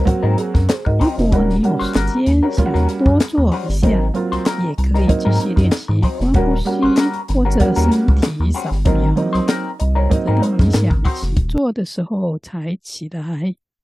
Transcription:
0.05 sub bass G#2, upright piano F#3 A#3 C4 F#4, kick, closed hi-hat
0.23 sub bass G#2, clean electric guitar F#3 C4 D#4 A#4
0.38 upright piano G#4, muted clean electric guitar stroke, closed hi-hat
0.54 sub bass F#2, upright piano A#4, muted clean electric guitar stroke, kick, snare
0.69 upright piano G#4 C5, muted clean electric guitar stroke, snare, clap, closed hi-hat
0.85 sub bass G#2, upright piano F#4 A#4 D#5, muted clean electric guitar stroke, kick
1.00 clean electric guitar F#3 C4 D#4 C5, kick, open hi-hat
1.17 sub bass F1, upright piano C4 D#4, muted clean electric guitar stroke, snare
1.31 sub bass D#1, clean electric guitar G3 C#4 F#4 A#4, upright piano G3 A#3 C#4 F#4, kick, closed hi-hat
1.50 snare
1.63 upright piano G3 A#3 C#4 F#4, muted clean electric guitar stroke, closed hi-hat
1.79 sub bass G1, clean electric guitar G3 C#4 F#4 C5
1.94 sub bass G1, clean electric guitar G3 C#4 F#4 A#4, snare, clap, closed hi-hat
2.26 sub bass D#2, muted clean electric guitar stroke, snare, closed hi-hat
2.43 clean electric guitar G3 C#4 F#4 A#4
2.57 sub bass D#2, upright piano G3 A#3 C#4 F4, muted clean electric guitar stroke, kick, closed hi-hat
2.66 upright piano F#4
2.74 sub bass D#2, clean electric guitar G3 C#4 F#4 A#4, snare
2.89 muted clean electric guitar stroke, snare, closed hi-hat
3.06 sub bass F#2, muted clean electric guitar stroke, kick
3.20 muted clean electric guitar stroke, snare, clap, closed hi-hat
3.38 sub bass D#2, muted clean electric guitar stroke
3.52 clean electric guitar G3 C#4 F#4 C5, open hi-hat
3.69 sub bass G1, muted clean electric guitar stroke, snare
3.82 sub bass G#1, upright piano F#3 A#3 C4 D#4, clean electric guitar F#3 C4 D#4 A#4, kick, closed hi-hat
4.14 upright piano F#3 A#3 C4 F4, muted clean electric guitar stroke, closed hi-hat
4.32 sub bass C2, clean electric guitar F#3 C4 D#4 C5, snare
4.45 clean electric guitar F#3 C4 D#4 A#4, snare, clap, closed hi-hat
4.78 sub bass C2, muted clean electric guitar stroke, closed hi-hat
4.94 clean electric guitar F#3 C4 D#4 A#4, snare
5.07 sub bass G#2, upright piano F#3 A#3 C4 D#4, muted clean electric guitar stroke, kick, closed hi-hat
5.25 sub bass G#2, clean electric guitar F#3 C4 D#4 A#4
5.40 muted clean electric guitar stroke, closed hi-hat
5.56 sub bass F#2, muted clean electric guitar stroke, kick, snare
5.71 muted clean electric guitar stroke, snare, clap, closed hi-hat
5.88 sub bass G#2, muted clean electric guitar stroke
6.02 clean electric guitar F#3 C4 D#4 C5, kick, open hi-hat
6.20 sub bass F1, muted clean electric guitar stroke, snare
6.34 sub bass D#1, upright piano G3 A#3 C#4 F#4, clean electric guitar G3 C#4 F#4 A#4, kick, closed hi-hat
6.65 upright piano G3 A#3 C#4 F#4, muted clean electric guitar stroke, closed hi-hat
6.83 sub bass G1, clean electric guitar G3 C#4 F#4 C5
6.97 clean electric guitar G3 C#4 F#4 A#4, snare, clap, closed hi-hat
7.14 closed hi-hat
7.28 sub bass G1, muted clean electric guitar stroke, snare, closed hi-hat
7.45 clean electric guitar G3 C#4 F#4 A#4
7.60 sub bass D#2, upright piano G3 A#3 C#4 F#4, muted clean electric guitar stroke, kick, closed hi-hat
7.76 sub bass D#2, clean electric guitar G3 C#4 F#4 A#4, snare
7.92 muted clean electric guitar stroke, snare, closed hi-hat
8.08 sub bass C#2, muted clean electric guitar stroke, kick
8.23 muted clean electric guitar stroke, snare, clap, closed hi-hat
8.40 sub bass D#2, muted clean electric guitar stroke
8.54 clean electric guitar G3 C#4 F#4 C5, open hi-hat
8.71 sub bass G1, muted clean electric guitar stroke, snare
8.85 sub bass G#1, upright piano F#3 A#3 C4 D#4, clean electric guitar F#3 C4 D#4 A#4, kick, closed hi-hat
9.16 upright piano F#3 A#3 C4 D#4, muted clean electric guitar stroke, closed hi-hat
9.33 sub bass C2, clean electric guitar F#3 C4 D#4 C5, snare
9.47 clean electric guitar F#3 C4 D#4 A#4, snare, clap, closed hi-hat
9.79 sub bass C2, upright piano D#5, muted clean electric guitar stroke, closed hi-hat
9.95 clean electric guitar F#3 C4 D#4 A#4, upright piano C#5
10.10 sub bass G#2, upright piano F#3 A#3 C4 D#4 D#5, muted clean electric guitar stroke, kick, closed hi-hat
10.27 sub bass G#2, clean electric guitar F#3 C4 D#4 A#4
10.42 upright piano C5, muted clean electric guitar stroke, closed hi-hat
10.59 sub bass F#2, upright piano G#4, muted clean electric guitar stroke, kick, snare
10.73 sub bass G#2, upright piano A#4, muted clean electric guitar stroke, snare, clap, closed hi-hat
10.90 sub bass G#1, muted clean electric guitar stroke, kick
11.05 clean electric guitar F#3 C4 D#4 C5, upright piano F#4, kick, open hi-hat
11.22 sub bass F1, muted clean electric guitar stroke, snare
11.37 sub bass D#1, kick, closed hi-hat

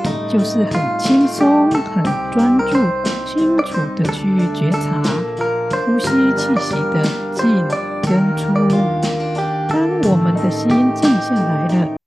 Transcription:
Already playing: steel-string acoustic guitar A#3 A4
0.04 upright bass A1, steel-string acoustic guitar G3 D#4, grand piano A3, clean electric guitar D#4, kick, closed hi-hat
0.38 grand piano A3, steel-string acoustic guitar C4, closed hi-hat
0.71 grand piano A3, steel-string acoustic guitar D#4, clean electric guitar F4, kick, closed hi-hat
1.04 grand piano A3, steel-string acoustic guitar A#3, snare, closed hi-hat
1.20 steel-string acoustic guitar C4
1.37 steel-string acoustic guitar G3, grand piano A3, clean electric guitar G4, closed hi-hat
1.71 grand piano A3, steel-string acoustic guitar D#4, clean electric guitar A4, kick, closed hi-hat
2.04 upright bass C2, steel-string acoustic guitar G3 D#4, grand piano C4, clean electric guitar G4, kick, closed hi-hat
2.38 steel-string acoustic guitar C4, grand piano C4, closed hi-hat
2.59 clean electric guitar A#4
2.71 grand piano C4, steel-string acoustic guitar D#4, clean electric guitar C5, kick, closed hi-hat
3.04 grand piano C4, steel-string acoustic guitar C4, snare, closed hi-hat
3.38 steel-string acoustic guitar G3, grand piano C4, closed hi-hat
3.59 clean electric guitar D5
3.70 grand piano C4, steel-string acoustic guitar D#4, closed hi-hat
3.74 clean electric guitar C5
4.04 upright bass D2, steel-string acoustic guitar G3 D4, grand piano D4, kick, closed hi-hat
4.09 clean electric guitar A4
4.37 steel-string acoustic guitar A3, grand piano D4, closed hi-hat
4.70 steel-string acoustic guitar D4, grand piano D4, clean electric guitar A4, closed hi-hat
5.03 upright bass A#1, steel-string acoustic guitar F3, grand piano A#3, snare, closed hi-hat
5.37 steel-string acoustic guitar F3, grand piano F4, closed hi-hat
5.41 clean electric guitar A#4
5.70 grand piano A#3, steel-string acoustic guitar D4, clean electric guitar C5, kick, closed hi-hat
6.03 upright bass G1, steel-string acoustic guitar F3 D4, grand piano G3, kick, closed hi-hat
6.07 clean electric guitar A#4
6.36 steel-string acoustic guitar A#3, grand piano D4, closed hi-hat
6.57 clean electric guitar D5
6.69 grand piano G3, steel-string acoustic guitar D4, clean electric guitar A#4, kick, closed hi-hat
7.03 steel-string acoustic guitar A#3, grand piano D4, snare, closed hi-hat
7.36 steel-string acoustic guitar F3, grand piano G3, clean electric guitar C5, closed hi-hat
7.69 grand piano D4, steel-string acoustic guitar D4, clean electric guitar D5, closed hi-hat
8.03 upright bass D#2, grand piano D#3, steel-string acoustic guitar A#3 G4, kick, closed hi-hat
8.07 clean electric guitar A#4
8.36 grand piano A#3, steel-string acoustic guitar D4, closed hi-hat
8.56 clean electric guitar D5
8.69 grand piano D4, clean electric guitar F4, steel-string acoustic guitar G4, kick, closed hi-hat
9.02 grand piano A#3, steel-string acoustic guitar C4, snare, closed hi-hat
9.20 steel-string acoustic guitar D4
9.35 steel-string acoustic guitar A#3, grand piano D4, clean electric guitar G4, closed hi-hat
9.69 grand piano A#3, steel-string acoustic guitar G4, clean electric guitar A4, kick, closed hi-hat
10.02 upright bass A1, steel-string acoustic guitar D#3 G4, grand piano A3, kick, closed hi-hat
10.35 steel-string acoustic guitar C4, grand piano D#4, closed hi-hat
10.69 grand piano A3, steel-string acoustic guitar G4, clean electric guitar G4, kick, closed hi-hat
11.02 steel-string acoustic guitar C4, grand piano D#4, clean electric guitar G4, snare, closed hi-hat
11.36 grand piano A3, steel-string acoustic guitar A3, closed hi-hat
11.69 grand piano D#4, steel-string acoustic guitar G4, closed hi-hat

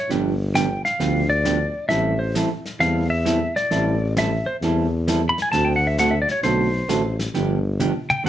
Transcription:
0.09 tuba G1, hollow-body jazz guitar D3 F3 B3 D4 G4, brush sweep, snare
0.54 hollow-body jazz guitar D3 F3 B3 D4 G4, electric slide guitar G5, snare, hi-hat pedal
0.85 electric slide guitar F5, snare
1.00 tuba D2, hollow-body jazz guitar D3 F3 B3 D4 G4, brush sweep, snare
1.30 electric slide guitar D5
1.44 hollow-body jazz guitar D3 F3 B3 D4 G4, snare, hi-hat pedal
1.89 tuba A1, hollow-body jazz guitar E3 G3 C4 E4 A4, electric slide guitar E5, brush sweep, snare
2.19 electric slide guitar C5
2.35 hollow-body jazz guitar E3 G3 C4 E4 A4, snare, hi-hat pedal
2.66 snare
2.79 tuba E2, hollow-body jazz guitar E3 G3 C4 E4 A4, electric slide guitar F5, brush sweep, snare
3.10 electric slide guitar E5
3.25 hollow-body jazz guitar E3 G3 C4 E4 A4, snare, hi-hat pedal
3.56 electric slide guitar D5, snare
3.71 tuba A1, hollow-body jazz guitar E3 G3 C4 E4 A4, brush sweep, snare
4.17 hollow-body jazz guitar E3 G3 C4 E4 A4, electric slide guitar E5, snare, hi-hat pedal
4.46 electric slide guitar C5
4.61 tuba E2, hollow-body jazz guitar E3 G3 C4 E4 A4, brush sweep, snare
5.07 hollow-body jazz guitar E3 G3 C4 E4 A4, snare, hi-hat pedal
5.29 electric slide guitar B5
5.38 snare
5.42 electric slide guitar G#5
5.52 tuba D2, hollow-body jazz guitar D3 A3 C4 F#4 A4, electric slide guitar A5, brush sweep, snare
5.65 electric slide guitar G5
5.76 electric slide guitar F#5
5.87 electric slide guitar E5
5.98 hollow-body jazz guitar D3 A3 C4 F#4 A4, electric slide guitar F#5, snare, hi-hat pedal
6.11 electric slide guitar E5
6.22 electric slide guitar D5
6.28 electric slide guitar C#5, snare
6.43 tuba B1, hollow-body jazz guitar D3 A3 C4 F#4 A4, electric slide guitar C5, brush sweep, snare
6.88 tuba A1, hollow-body jazz guitar D3 A3 C4 F#4 A4, snare, hi-hat pedal
7.19 snare
7.34 tuba G1, hollow-body jazz guitar D3 F3 B3 D4 G4, brush sweep, snare
7.80 hollow-body jazz guitar D3 F3 B3 D4 G4, hi-hat pedal, high tom
8.10 electric slide guitar G5, high tom
8.24 tuba D2, hollow-body jazz guitar D3 A3 C4 F#4

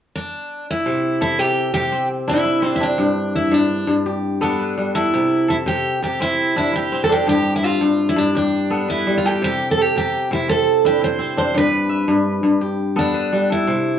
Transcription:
0.16 steel-string acoustic guitar D4
0.71 steel-string acoustic guitar E4
0.86 kora C3
1.21 steel-string acoustic guitar E4, kora A4
1.39 kora C3, steel-string acoustic guitar G4
1.74 kora C3, steel-string acoustic guitar G4
1.92 kora C4
2.28 kora D4 E4, steel-string acoustic guitar E4
2.45 kora E4
2.62 kora C4
2.76 steel-string acoustic guitar E4
2.80 kora D4, steel-string acoustic guitar D4
2.98 kora G2
3.35 steel-string acoustic guitar E4
3.52 kora G2, steel-string acoustic guitar D4
3.87 kora G2
4.06 kora G4
4.41 kora B3 A4, steel-string acoustic guitar D4
4.59 kora B4
4.78 kora G3
4.95 steel-string acoustic guitar E4, kora A4
5.14 kora C3
5.48 steel-string acoustic guitar E4, kora A4
5.66 kora C3, steel-string acoustic guitar G4
6.02 kora C3, steel-string acoustic guitar G4
6.20 kora C4, steel-string acoustic guitar E4
6.56 kora D4 E4, steel-string acoustic guitar E4
6.73 kora E4, steel-string acoustic guitar G4
6.92 kora C4
7.04 steel-string acoustic guitar A4
7.09 kora D4, steel-string acoustic guitar G4
7.27 kora G2, steel-string acoustic guitar G4
7.56 steel-string acoustic guitar E4
7.63 steel-string acoustic guitar F4, kora E5
7.81 kora G2
8.09 steel-string acoustic guitar E4
8.16 kora G2, steel-string acoustic guitar D4
8.35 steel-string acoustic guitar D4, kora G4
8.70 kora B3 A4
8.88 steel-string acoustic guitar E4, kora B4
9.07 kora G3
9.18 steel-string acoustic guitar F4
9.25 steel-string acoustic guitar G4, kora A4
9.42 kora C3, steel-string acoustic guitar G4
9.71 steel-string acoustic guitar A4
9.77 kora A4
9.81 steel-string acoustic guitar G4
9.96 kora C3, steel-string acoustic guitar G4
10.31 kora C3, steel-string acoustic guitar E4
10.49 kora C4, steel-string acoustic guitar A4
10.85 kora D4 E4, steel-string acoustic guitar G4
11.01 kora E4, steel-string acoustic guitar C5
11.19 kora C4
11.37 kora D4, steel-string acoustic guitar C5
11.54 kora G2, steel-string acoustic guitar B4
11.89 kora E5
12.08 kora G2
12.43 kora G2
12.61 kora G4
12.96 kora B3 A4, steel-string acoustic guitar D4
13.14 kora B4
13.33 kora G3
13.50 steel-string acoustic guitar E4, kora A4
13.67 kora C3

